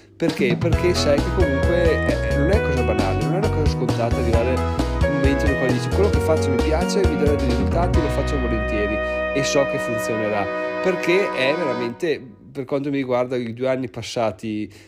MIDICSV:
0, 0, Header, 1, 6, 480
1, 0, Start_track
1, 0, Key_signature, 5, "major"
1, 0, Tempo, 449775
1, 778, Time_signature, 4, 2, 24, 8
1, 13873, End_track
2, 0, Start_track
2, 0, Title_t, "Alto saxophone"
2, 0, Program_c, 0, 65
2, 1509, Note_on_c, 0, 73, 94
2, 1993, Note_on_c, 0, 75, 103
2, 2009, Note_off_c, 0, 73, 0
2, 2242, Note_on_c, 0, 73, 89
2, 2258, Note_off_c, 0, 75, 0
2, 2713, Note_off_c, 0, 73, 0
2, 2722, Note_on_c, 0, 71, 86
2, 2937, Note_off_c, 0, 71, 0
2, 2959, Note_on_c, 0, 66, 76
2, 3631, Note_off_c, 0, 66, 0
2, 5375, Note_on_c, 0, 73, 101
2, 5811, Note_off_c, 0, 73, 0
2, 5843, Note_on_c, 0, 75, 107
2, 6098, Note_on_c, 0, 68, 89
2, 6114, Note_off_c, 0, 75, 0
2, 6318, Note_on_c, 0, 70, 98
2, 6334, Note_off_c, 0, 68, 0
2, 7996, Note_off_c, 0, 70, 0
2, 8483, Note_on_c, 0, 75, 82
2, 12645, Note_off_c, 0, 75, 0
2, 13873, End_track
3, 0, Start_track
3, 0, Title_t, "Grand piano"
3, 0, Program_c, 1, 0
3, 768, Note_on_c, 1, 59, 95
3, 773, Note_on_c, 1, 64, 83
3, 773, Note_on_c, 1, 68, 86
3, 776, Note_on_c, 1, 71, 99
3, 946, Note_off_c, 1, 59, 0
3, 948, Note_off_c, 1, 64, 0
3, 948, Note_off_c, 1, 68, 0
3, 949, Note_off_c, 1, 71, 0
3, 1010, Note_on_c, 1, 59, 81
3, 1014, Note_on_c, 1, 64, 77
3, 1015, Note_on_c, 1, 68, 74
3, 1017, Note_on_c, 1, 73, 93
3, 1187, Note_off_c, 1, 59, 0
3, 1189, Note_off_c, 1, 64, 0
3, 1189, Note_off_c, 1, 68, 0
3, 1191, Note_off_c, 1, 73, 0
3, 1254, Note_on_c, 1, 59, 82
3, 1257, Note_on_c, 1, 64, 81
3, 1262, Note_on_c, 1, 68, 83
3, 1262, Note_on_c, 1, 71, 86
3, 1429, Note_off_c, 1, 59, 0
3, 1431, Note_off_c, 1, 64, 0
3, 1433, Note_off_c, 1, 68, 0
3, 1433, Note_off_c, 1, 71, 0
3, 1491, Note_on_c, 1, 59, 67
3, 1497, Note_on_c, 1, 64, 60
3, 1501, Note_on_c, 1, 68, 59
3, 1505, Note_on_c, 1, 71, 79
3, 1668, Note_off_c, 1, 59, 0
3, 1671, Note_off_c, 1, 64, 0
3, 1673, Note_off_c, 1, 68, 0
3, 1675, Note_off_c, 1, 71, 0
3, 1727, Note_on_c, 1, 59, 85
3, 1730, Note_on_c, 1, 64, 78
3, 1733, Note_on_c, 1, 68, 74
3, 1735, Note_on_c, 1, 71, 84
3, 1907, Note_off_c, 1, 59, 0
3, 1908, Note_off_c, 1, 64, 0
3, 1909, Note_off_c, 1, 68, 0
3, 1911, Note_off_c, 1, 71, 0
3, 1966, Note_on_c, 1, 59, 62
3, 1971, Note_on_c, 1, 64, 56
3, 1972, Note_on_c, 1, 68, 60
3, 1975, Note_on_c, 1, 71, 76
3, 2146, Note_off_c, 1, 59, 0
3, 2149, Note_off_c, 1, 64, 0
3, 2149, Note_off_c, 1, 68, 0
3, 2151, Note_off_c, 1, 71, 0
3, 2205, Note_on_c, 1, 59, 67
3, 2209, Note_on_c, 1, 64, 62
3, 2213, Note_on_c, 1, 68, 56
3, 2214, Note_on_c, 1, 70, 67
3, 2386, Note_off_c, 1, 59, 0
3, 2388, Note_off_c, 1, 64, 0
3, 2390, Note_off_c, 1, 68, 0
3, 2391, Note_off_c, 1, 70, 0
3, 2446, Note_on_c, 1, 59, 65
3, 2447, Note_on_c, 1, 64, 60
3, 2450, Note_on_c, 1, 68, 65
3, 2453, Note_on_c, 1, 71, 71
3, 2627, Note_off_c, 1, 59, 0
3, 2627, Note_off_c, 1, 64, 0
3, 2629, Note_off_c, 1, 68, 0
3, 2630, Note_off_c, 1, 71, 0
3, 2694, Note_on_c, 1, 59, 81
3, 2695, Note_on_c, 1, 63, 79
3, 2698, Note_on_c, 1, 66, 78
3, 2705, Note_on_c, 1, 71, 102
3, 2871, Note_off_c, 1, 59, 0
3, 2872, Note_off_c, 1, 63, 0
3, 2873, Note_off_c, 1, 66, 0
3, 2877, Note_off_c, 1, 71, 0
3, 2939, Note_on_c, 1, 59, 63
3, 2941, Note_on_c, 1, 66, 59
3, 2942, Note_on_c, 1, 63, 63
3, 2947, Note_on_c, 1, 71, 73
3, 3114, Note_off_c, 1, 59, 0
3, 3115, Note_off_c, 1, 66, 0
3, 3116, Note_off_c, 1, 63, 0
3, 3118, Note_off_c, 1, 71, 0
3, 3169, Note_on_c, 1, 59, 75
3, 3171, Note_on_c, 1, 63, 61
3, 3177, Note_on_c, 1, 66, 64
3, 3182, Note_on_c, 1, 73, 74
3, 3350, Note_off_c, 1, 59, 0
3, 3351, Note_off_c, 1, 63, 0
3, 3354, Note_off_c, 1, 66, 0
3, 3356, Note_off_c, 1, 73, 0
3, 3420, Note_on_c, 1, 59, 63
3, 3420, Note_on_c, 1, 63, 65
3, 3423, Note_on_c, 1, 66, 62
3, 3425, Note_on_c, 1, 71, 70
3, 3595, Note_off_c, 1, 59, 0
3, 3596, Note_off_c, 1, 63, 0
3, 3597, Note_off_c, 1, 66, 0
3, 3598, Note_off_c, 1, 71, 0
3, 3648, Note_on_c, 1, 59, 95
3, 3653, Note_on_c, 1, 63, 90
3, 3656, Note_on_c, 1, 66, 89
3, 3659, Note_on_c, 1, 70, 112
3, 3830, Note_off_c, 1, 59, 0
3, 3833, Note_off_c, 1, 63, 0
3, 3834, Note_off_c, 1, 66, 0
3, 3836, Note_off_c, 1, 70, 0
3, 3892, Note_on_c, 1, 59, 82
3, 3895, Note_on_c, 1, 63, 73
3, 3898, Note_on_c, 1, 66, 70
3, 3900, Note_on_c, 1, 71, 83
3, 4073, Note_off_c, 1, 59, 0
3, 4074, Note_off_c, 1, 63, 0
3, 4075, Note_off_c, 1, 66, 0
3, 4076, Note_off_c, 1, 71, 0
3, 4137, Note_on_c, 1, 59, 80
3, 4140, Note_on_c, 1, 63, 67
3, 4143, Note_on_c, 1, 66, 75
3, 4150, Note_on_c, 1, 71, 99
3, 4315, Note_off_c, 1, 59, 0
3, 4317, Note_off_c, 1, 63, 0
3, 4318, Note_off_c, 1, 66, 0
3, 4322, Note_off_c, 1, 71, 0
3, 4383, Note_on_c, 1, 59, 88
3, 4387, Note_on_c, 1, 63, 74
3, 4391, Note_on_c, 1, 66, 82
3, 4394, Note_on_c, 1, 73, 95
3, 4559, Note_off_c, 1, 59, 0
3, 4561, Note_off_c, 1, 63, 0
3, 4563, Note_off_c, 1, 66, 0
3, 4565, Note_off_c, 1, 73, 0
3, 4619, Note_on_c, 1, 64, 98
3, 4621, Note_on_c, 1, 59, 107
3, 4623, Note_on_c, 1, 68, 95
3, 4630, Note_on_c, 1, 71, 113
3, 4797, Note_off_c, 1, 64, 0
3, 4798, Note_off_c, 1, 59, 0
3, 4799, Note_off_c, 1, 68, 0
3, 4803, Note_off_c, 1, 71, 0
3, 4865, Note_on_c, 1, 59, 85
3, 4869, Note_on_c, 1, 64, 72
3, 4870, Note_on_c, 1, 68, 84
3, 4873, Note_on_c, 1, 71, 97
3, 5040, Note_off_c, 1, 59, 0
3, 5042, Note_off_c, 1, 64, 0
3, 5043, Note_off_c, 1, 68, 0
3, 5044, Note_off_c, 1, 71, 0
3, 5108, Note_on_c, 1, 59, 89
3, 5111, Note_on_c, 1, 64, 87
3, 5113, Note_on_c, 1, 68, 79
3, 5114, Note_on_c, 1, 71, 98
3, 5282, Note_off_c, 1, 59, 0
3, 5284, Note_off_c, 1, 64, 0
3, 5285, Note_off_c, 1, 68, 0
3, 5285, Note_off_c, 1, 71, 0
3, 5354, Note_on_c, 1, 59, 61
3, 5356, Note_on_c, 1, 64, 59
3, 5359, Note_on_c, 1, 68, 69
3, 5363, Note_on_c, 1, 71, 80
3, 5525, Note_off_c, 1, 59, 0
3, 5527, Note_off_c, 1, 64, 0
3, 5528, Note_off_c, 1, 68, 0
3, 5530, Note_off_c, 1, 71, 0
3, 5588, Note_on_c, 1, 59, 85
3, 5591, Note_on_c, 1, 64, 80
3, 5593, Note_on_c, 1, 68, 81
3, 5596, Note_on_c, 1, 71, 91
3, 5763, Note_off_c, 1, 59, 0
3, 5764, Note_off_c, 1, 64, 0
3, 5765, Note_off_c, 1, 68, 0
3, 5767, Note_off_c, 1, 71, 0
3, 5827, Note_on_c, 1, 59, 72
3, 5834, Note_on_c, 1, 68, 64
3, 5835, Note_on_c, 1, 64, 69
3, 5842, Note_on_c, 1, 71, 73
3, 6003, Note_off_c, 1, 59, 0
3, 6006, Note_off_c, 1, 68, 0
3, 6007, Note_off_c, 1, 64, 0
3, 6010, Note_off_c, 1, 71, 0
3, 6069, Note_on_c, 1, 59, 66
3, 6074, Note_on_c, 1, 68, 70
3, 6075, Note_on_c, 1, 64, 63
3, 6081, Note_on_c, 1, 70, 80
3, 6244, Note_off_c, 1, 59, 0
3, 6246, Note_off_c, 1, 68, 0
3, 6247, Note_off_c, 1, 64, 0
3, 6250, Note_off_c, 1, 70, 0
3, 6310, Note_on_c, 1, 59, 71
3, 6311, Note_on_c, 1, 64, 60
3, 6316, Note_on_c, 1, 68, 68
3, 6317, Note_on_c, 1, 73, 73
3, 6485, Note_off_c, 1, 59, 0
3, 6485, Note_off_c, 1, 64, 0
3, 6487, Note_off_c, 1, 68, 0
3, 6488, Note_off_c, 1, 73, 0
3, 6540, Note_on_c, 1, 58, 83
3, 6545, Note_on_c, 1, 61, 76
3, 6546, Note_on_c, 1, 66, 86
3, 6553, Note_on_c, 1, 70, 108
3, 6720, Note_off_c, 1, 58, 0
3, 6722, Note_off_c, 1, 61, 0
3, 6723, Note_off_c, 1, 66, 0
3, 6726, Note_off_c, 1, 70, 0
3, 6782, Note_on_c, 1, 58, 70
3, 6783, Note_on_c, 1, 61, 67
3, 6789, Note_on_c, 1, 66, 68
3, 6789, Note_on_c, 1, 68, 86
3, 6960, Note_off_c, 1, 58, 0
3, 6961, Note_off_c, 1, 61, 0
3, 6964, Note_off_c, 1, 66, 0
3, 6964, Note_off_c, 1, 68, 0
3, 7022, Note_on_c, 1, 58, 82
3, 7024, Note_on_c, 1, 61, 73
3, 7028, Note_on_c, 1, 66, 77
3, 7035, Note_on_c, 1, 70, 101
3, 7201, Note_off_c, 1, 58, 0
3, 7202, Note_off_c, 1, 61, 0
3, 7204, Note_off_c, 1, 66, 0
3, 7207, Note_off_c, 1, 70, 0
3, 7266, Note_on_c, 1, 61, 75
3, 7267, Note_on_c, 1, 58, 77
3, 7268, Note_on_c, 1, 66, 67
3, 7274, Note_on_c, 1, 70, 84
3, 7443, Note_off_c, 1, 58, 0
3, 7443, Note_off_c, 1, 61, 0
3, 7444, Note_off_c, 1, 66, 0
3, 7447, Note_off_c, 1, 70, 0
3, 7504, Note_on_c, 1, 61, 96
3, 7508, Note_on_c, 1, 58, 110
3, 7509, Note_on_c, 1, 66, 97
3, 7513, Note_on_c, 1, 70, 118
3, 7682, Note_off_c, 1, 61, 0
3, 7684, Note_off_c, 1, 58, 0
3, 7684, Note_off_c, 1, 66, 0
3, 7686, Note_off_c, 1, 70, 0
3, 7749, Note_on_c, 1, 58, 82
3, 7750, Note_on_c, 1, 61, 73
3, 7757, Note_on_c, 1, 66, 81
3, 7761, Note_on_c, 1, 73, 96
3, 7924, Note_off_c, 1, 58, 0
3, 7924, Note_off_c, 1, 61, 0
3, 7928, Note_off_c, 1, 66, 0
3, 7930, Note_off_c, 1, 73, 0
3, 7992, Note_on_c, 1, 66, 74
3, 7993, Note_on_c, 1, 58, 83
3, 7995, Note_on_c, 1, 61, 78
3, 8001, Note_on_c, 1, 70, 94
3, 8165, Note_off_c, 1, 66, 0
3, 8166, Note_off_c, 1, 58, 0
3, 8167, Note_off_c, 1, 61, 0
3, 8170, Note_off_c, 1, 70, 0
3, 8233, Note_on_c, 1, 58, 78
3, 8234, Note_on_c, 1, 61, 80
3, 8239, Note_on_c, 1, 66, 78
3, 8242, Note_on_c, 1, 70, 87
3, 8405, Note_off_c, 1, 58, 0
3, 8406, Note_off_c, 1, 61, 0
3, 8409, Note_off_c, 1, 66, 0
3, 8410, Note_off_c, 1, 70, 0
3, 8448, Note_on_c, 1, 59, 70
3, 8462, Note_on_c, 1, 63, 69
3, 8476, Note_on_c, 1, 66, 70
3, 8488, Note_on_c, 1, 71, 86
3, 12609, Note_off_c, 1, 59, 0
3, 12624, Note_off_c, 1, 63, 0
3, 12638, Note_off_c, 1, 66, 0
3, 12649, Note_off_c, 1, 71, 0
3, 13873, End_track
4, 0, Start_track
4, 0, Title_t, "Horn section"
4, 0, Program_c, 2, 61
4, 769, Note_on_c, 2, 71, 114
4, 771, Note_on_c, 2, 56, 92
4, 771, Note_on_c, 2, 64, 90
4, 965, Note_off_c, 2, 71, 0
4, 966, Note_off_c, 2, 56, 0
4, 966, Note_off_c, 2, 64, 0
4, 1010, Note_on_c, 2, 76, 95
4, 1011, Note_on_c, 2, 59, 89
4, 1014, Note_on_c, 2, 68, 82
4, 1206, Note_off_c, 2, 59, 0
4, 1206, Note_off_c, 2, 76, 0
4, 1208, Note_off_c, 2, 68, 0
4, 1244, Note_on_c, 2, 71, 82
4, 1248, Note_on_c, 2, 75, 90
4, 1249, Note_on_c, 2, 63, 81
4, 1443, Note_off_c, 2, 71, 0
4, 1445, Note_off_c, 2, 63, 0
4, 1445, Note_off_c, 2, 75, 0
4, 1485, Note_on_c, 2, 73, 105
4, 1490, Note_on_c, 2, 61, 100
4, 1490, Note_on_c, 2, 70, 95
4, 1683, Note_off_c, 2, 73, 0
4, 1686, Note_off_c, 2, 61, 0
4, 1686, Note_off_c, 2, 70, 0
4, 1730, Note_on_c, 2, 64, 91
4, 1731, Note_on_c, 2, 56, 86
4, 1731, Note_on_c, 2, 71, 92
4, 1926, Note_off_c, 2, 64, 0
4, 1927, Note_off_c, 2, 56, 0
4, 1927, Note_off_c, 2, 71, 0
4, 1964, Note_on_c, 2, 59, 80
4, 1969, Note_on_c, 2, 52, 85
4, 1969, Note_on_c, 2, 68, 90
4, 2424, Note_off_c, 2, 59, 0
4, 2427, Note_off_c, 2, 52, 0
4, 2427, Note_off_c, 2, 68, 0
4, 4618, Note_on_c, 2, 56, 103
4, 4619, Note_on_c, 2, 71, 109
4, 4621, Note_on_c, 2, 64, 88
4, 4815, Note_off_c, 2, 56, 0
4, 4816, Note_off_c, 2, 71, 0
4, 4817, Note_off_c, 2, 64, 0
4, 4859, Note_on_c, 2, 68, 94
4, 4861, Note_on_c, 2, 76, 104
4, 4862, Note_on_c, 2, 59, 81
4, 5056, Note_off_c, 2, 68, 0
4, 5057, Note_off_c, 2, 76, 0
4, 5058, Note_off_c, 2, 59, 0
4, 5094, Note_on_c, 2, 63, 85
4, 5096, Note_on_c, 2, 71, 90
4, 5100, Note_on_c, 2, 75, 97
4, 5293, Note_off_c, 2, 63, 0
4, 5295, Note_off_c, 2, 71, 0
4, 5297, Note_off_c, 2, 75, 0
4, 5344, Note_on_c, 2, 73, 119
4, 5345, Note_on_c, 2, 70, 111
4, 5346, Note_on_c, 2, 61, 102
4, 5540, Note_off_c, 2, 61, 0
4, 5540, Note_off_c, 2, 70, 0
4, 5540, Note_off_c, 2, 73, 0
4, 5583, Note_on_c, 2, 64, 93
4, 5585, Note_on_c, 2, 56, 91
4, 5589, Note_on_c, 2, 71, 97
4, 5779, Note_off_c, 2, 64, 0
4, 5780, Note_off_c, 2, 56, 0
4, 5783, Note_off_c, 2, 71, 0
4, 5815, Note_on_c, 2, 52, 93
4, 5816, Note_on_c, 2, 59, 83
4, 5820, Note_on_c, 2, 68, 91
4, 6275, Note_off_c, 2, 52, 0
4, 6276, Note_off_c, 2, 59, 0
4, 6278, Note_off_c, 2, 68, 0
4, 8467, Note_on_c, 2, 71, 96
4, 8470, Note_on_c, 2, 63, 78
4, 8474, Note_on_c, 2, 54, 83
4, 12629, Note_off_c, 2, 71, 0
4, 12632, Note_off_c, 2, 63, 0
4, 12635, Note_off_c, 2, 54, 0
4, 13873, End_track
5, 0, Start_track
5, 0, Title_t, "Fingered electric bass"
5, 0, Program_c, 3, 33
5, 775, Note_on_c, 3, 28, 88
5, 1171, Note_off_c, 3, 28, 0
5, 1253, Note_on_c, 3, 35, 83
5, 1453, Note_off_c, 3, 35, 0
5, 1496, Note_on_c, 3, 40, 91
5, 1695, Note_off_c, 3, 40, 0
5, 1736, Note_on_c, 3, 35, 87
5, 1935, Note_off_c, 3, 35, 0
5, 1975, Note_on_c, 3, 40, 93
5, 2175, Note_off_c, 3, 40, 0
5, 2209, Note_on_c, 3, 35, 86
5, 2412, Note_off_c, 3, 35, 0
5, 2453, Note_on_c, 3, 37, 92
5, 2654, Note_off_c, 3, 37, 0
5, 2698, Note_on_c, 3, 39, 88
5, 3095, Note_off_c, 3, 39, 0
5, 3173, Note_on_c, 3, 30, 77
5, 3375, Note_off_c, 3, 30, 0
5, 3427, Note_on_c, 3, 51, 97
5, 3624, Note_off_c, 3, 51, 0
5, 3662, Note_on_c, 3, 30, 95
5, 3861, Note_off_c, 3, 30, 0
5, 3904, Note_on_c, 3, 51, 94
5, 4103, Note_off_c, 3, 51, 0
5, 4148, Note_on_c, 3, 46, 87
5, 4345, Note_off_c, 3, 46, 0
5, 4381, Note_on_c, 3, 39, 88
5, 4582, Note_off_c, 3, 39, 0
5, 4626, Note_on_c, 3, 40, 94
5, 5022, Note_off_c, 3, 40, 0
5, 5090, Note_on_c, 3, 35, 87
5, 5296, Note_off_c, 3, 35, 0
5, 5341, Note_on_c, 3, 52, 92
5, 5543, Note_off_c, 3, 52, 0
5, 5592, Note_on_c, 3, 35, 85
5, 5825, Note_on_c, 3, 52, 98
5, 5841, Note_off_c, 3, 35, 0
5, 6026, Note_off_c, 3, 52, 0
5, 6069, Note_on_c, 3, 47, 88
5, 6268, Note_off_c, 3, 47, 0
5, 6310, Note_on_c, 3, 40, 81
5, 6509, Note_off_c, 3, 40, 0
5, 6547, Note_on_c, 3, 42, 100
5, 6944, Note_off_c, 3, 42, 0
5, 7028, Note_on_c, 3, 37, 82
5, 7228, Note_off_c, 3, 37, 0
5, 7269, Note_on_c, 3, 54, 106
5, 7468, Note_off_c, 3, 54, 0
5, 7629, Note_on_c, 3, 54, 95
5, 7729, Note_off_c, 3, 54, 0
5, 7750, Note_on_c, 3, 42, 96
5, 7850, Note_off_c, 3, 42, 0
5, 7872, Note_on_c, 3, 37, 99
5, 8070, Note_off_c, 3, 37, 0
5, 8122, Note_on_c, 3, 40, 75
5, 8217, Note_off_c, 3, 40, 0
5, 8240, Note_on_c, 3, 34, 86
5, 8434, Note_off_c, 3, 34, 0
5, 8471, Note_on_c, 3, 35, 84
5, 12632, Note_off_c, 3, 35, 0
5, 13873, End_track
6, 0, Start_track
6, 0, Title_t, "Drums"
6, 297, Note_on_c, 9, 38, 68
6, 404, Note_off_c, 9, 38, 0
6, 414, Note_on_c, 9, 48, 66
6, 521, Note_off_c, 9, 48, 0
6, 535, Note_on_c, 9, 47, 83
6, 641, Note_off_c, 9, 47, 0
6, 655, Note_on_c, 9, 43, 96
6, 762, Note_off_c, 9, 43, 0
6, 771, Note_on_c, 9, 42, 75
6, 775, Note_on_c, 9, 36, 91
6, 878, Note_off_c, 9, 42, 0
6, 882, Note_off_c, 9, 36, 0
6, 1021, Note_on_c, 9, 42, 66
6, 1127, Note_off_c, 9, 42, 0
6, 1257, Note_on_c, 9, 42, 90
6, 1261, Note_on_c, 9, 38, 103
6, 1363, Note_off_c, 9, 42, 0
6, 1368, Note_off_c, 9, 38, 0
6, 1496, Note_on_c, 9, 36, 87
6, 1497, Note_on_c, 9, 42, 75
6, 1602, Note_off_c, 9, 36, 0
6, 1604, Note_off_c, 9, 42, 0
6, 1740, Note_on_c, 9, 42, 75
6, 1742, Note_on_c, 9, 36, 95
6, 1846, Note_off_c, 9, 42, 0
6, 1848, Note_off_c, 9, 36, 0
6, 1977, Note_on_c, 9, 36, 82
6, 1984, Note_on_c, 9, 42, 63
6, 2083, Note_off_c, 9, 36, 0
6, 2091, Note_off_c, 9, 42, 0
6, 2223, Note_on_c, 9, 42, 75
6, 2228, Note_on_c, 9, 38, 111
6, 2330, Note_off_c, 9, 42, 0
6, 2335, Note_off_c, 9, 38, 0
6, 2462, Note_on_c, 9, 42, 72
6, 2569, Note_off_c, 9, 42, 0
6, 2700, Note_on_c, 9, 36, 99
6, 2700, Note_on_c, 9, 42, 77
6, 2807, Note_off_c, 9, 36, 0
6, 2807, Note_off_c, 9, 42, 0
6, 2950, Note_on_c, 9, 42, 72
6, 3057, Note_off_c, 9, 42, 0
6, 3187, Note_on_c, 9, 42, 94
6, 3191, Note_on_c, 9, 38, 99
6, 3293, Note_off_c, 9, 42, 0
6, 3298, Note_off_c, 9, 38, 0
6, 3426, Note_on_c, 9, 42, 80
6, 3533, Note_off_c, 9, 42, 0
6, 3670, Note_on_c, 9, 42, 93
6, 3777, Note_off_c, 9, 42, 0
6, 3904, Note_on_c, 9, 36, 78
6, 3909, Note_on_c, 9, 42, 64
6, 4011, Note_off_c, 9, 36, 0
6, 4016, Note_off_c, 9, 42, 0
6, 4145, Note_on_c, 9, 42, 74
6, 4150, Note_on_c, 9, 38, 123
6, 4252, Note_off_c, 9, 42, 0
6, 4257, Note_off_c, 9, 38, 0
6, 4385, Note_on_c, 9, 36, 79
6, 4386, Note_on_c, 9, 46, 54
6, 4492, Note_off_c, 9, 36, 0
6, 4493, Note_off_c, 9, 46, 0
6, 4625, Note_on_c, 9, 42, 80
6, 4626, Note_on_c, 9, 36, 109
6, 4732, Note_off_c, 9, 36, 0
6, 4732, Note_off_c, 9, 42, 0
6, 4874, Note_on_c, 9, 42, 73
6, 4981, Note_off_c, 9, 42, 0
6, 5110, Note_on_c, 9, 42, 98
6, 5115, Note_on_c, 9, 38, 111
6, 5217, Note_off_c, 9, 42, 0
6, 5222, Note_off_c, 9, 38, 0
6, 5346, Note_on_c, 9, 36, 93
6, 5346, Note_on_c, 9, 42, 82
6, 5452, Note_off_c, 9, 42, 0
6, 5453, Note_off_c, 9, 36, 0
6, 5590, Note_on_c, 9, 42, 89
6, 5593, Note_on_c, 9, 36, 101
6, 5697, Note_off_c, 9, 42, 0
6, 5699, Note_off_c, 9, 36, 0
6, 5828, Note_on_c, 9, 36, 94
6, 5834, Note_on_c, 9, 42, 69
6, 5935, Note_off_c, 9, 36, 0
6, 5940, Note_off_c, 9, 42, 0
6, 6069, Note_on_c, 9, 42, 76
6, 6074, Note_on_c, 9, 38, 119
6, 6175, Note_off_c, 9, 42, 0
6, 6181, Note_off_c, 9, 38, 0
6, 6310, Note_on_c, 9, 42, 76
6, 6315, Note_on_c, 9, 38, 31
6, 6416, Note_off_c, 9, 42, 0
6, 6422, Note_off_c, 9, 38, 0
6, 6428, Note_on_c, 9, 38, 38
6, 6535, Note_off_c, 9, 38, 0
6, 6543, Note_on_c, 9, 42, 90
6, 6548, Note_on_c, 9, 36, 104
6, 6650, Note_off_c, 9, 42, 0
6, 6655, Note_off_c, 9, 36, 0
6, 6793, Note_on_c, 9, 42, 72
6, 6900, Note_off_c, 9, 42, 0
6, 7028, Note_on_c, 9, 42, 84
6, 7033, Note_on_c, 9, 38, 103
6, 7135, Note_off_c, 9, 42, 0
6, 7140, Note_off_c, 9, 38, 0
6, 7267, Note_on_c, 9, 42, 82
6, 7373, Note_off_c, 9, 42, 0
6, 7511, Note_on_c, 9, 42, 83
6, 7515, Note_on_c, 9, 36, 103
6, 7618, Note_off_c, 9, 42, 0
6, 7621, Note_off_c, 9, 36, 0
6, 7751, Note_on_c, 9, 36, 85
6, 7756, Note_on_c, 9, 42, 65
6, 7858, Note_off_c, 9, 36, 0
6, 7863, Note_off_c, 9, 42, 0
6, 7877, Note_on_c, 9, 38, 32
6, 7983, Note_off_c, 9, 38, 0
6, 7992, Note_on_c, 9, 38, 60
6, 8098, Note_off_c, 9, 38, 0
6, 8107, Note_on_c, 9, 48, 60
6, 8214, Note_off_c, 9, 48, 0
6, 8231, Note_on_c, 9, 45, 78
6, 8338, Note_off_c, 9, 45, 0
6, 8352, Note_on_c, 9, 43, 99
6, 8459, Note_off_c, 9, 43, 0
6, 8471, Note_on_c, 9, 49, 71
6, 8473, Note_on_c, 9, 36, 98
6, 8577, Note_off_c, 9, 49, 0
6, 8580, Note_off_c, 9, 36, 0
6, 13873, End_track
0, 0, End_of_file